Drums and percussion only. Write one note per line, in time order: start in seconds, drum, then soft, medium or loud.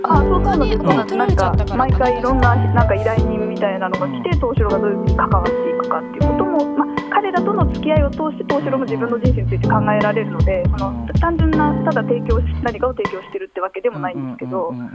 0.14 kick loud
0.14 closed hi-hat medium
0.53 closed hi-hat medium
0.90 cross-stick loud
0.90 closed hi-hat medium
1.28 kick medium
1.28 closed hi-hat medium
1.53 kick medium
1.67 closed hi-hat medium
1.89 kick medium
1.89 cross-stick soft
2.06 closed hi-hat medium
2.43 cross-stick loud
2.43 closed hi-hat medium
2.78 kick medium
2.78 closed hi-hat medium
3.17 kick medium
3.17 closed hi-hat medium
3.56 closed hi-hat medium
3.94 cross-stick loud
3.94 closed hi-hat medium
4.32 kick medium
4.32 closed hi-hat medium
4.57 kick medium
4.70 closed hi-hat medium
5.07 kick medium
5.07 closed hi-hat medium
5.32 kick loud
5.46 cross-stick loud
5.46 closed hi-hat medium
5.84 closed hi-hat medium
6.21 kick medium
6.21 closed hi-hat medium
6.60 closed hi-hat medium
6.97 cross-stick loud
6.97 closed hi-hat medium
7.36 closed hi-hat medium
7.61 kick medium
7.75 closed hi-hat medium
7.96 kick medium
8.13 closed hi-hat medium
8.50 cross-stick loud
8.50 closed hi-hat medium
8.88 closed hi-hat medium
9.25 kick medium
9.25 closed hi-hat medium
9.64 closed hi-hat medium
10.01 cross-stick loud
10.01 closed hi-hat medium
10.40 kick medium
10.40 closed hi-hat medium
10.65 kick medium
10.78 closed hi-hat medium
11.15 kick medium
11.15 closed hi-hat medium
11.39 kick medium
11.53 cross-stick loud
11.53 closed hi-hat medium
11.92 closed hi-hat soft
12.30 closed hi-hat medium
12.68 closed hi-hat medium
13.05 cross-stick loud
13.05 closed hi-hat medium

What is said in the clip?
あそうおそうなんです金お金取られちゃったか毎回いろんななんか依頼人みたいなのが来て、うん。東四郎がどういうふうに関わっていくかっていうことも、まあ、彼らとの付き合いを通して東四郎も自分の人生について考えられるので、そのうん単純なただ提供し何かを提供してるってわけでもないんですけど、うんうんうん。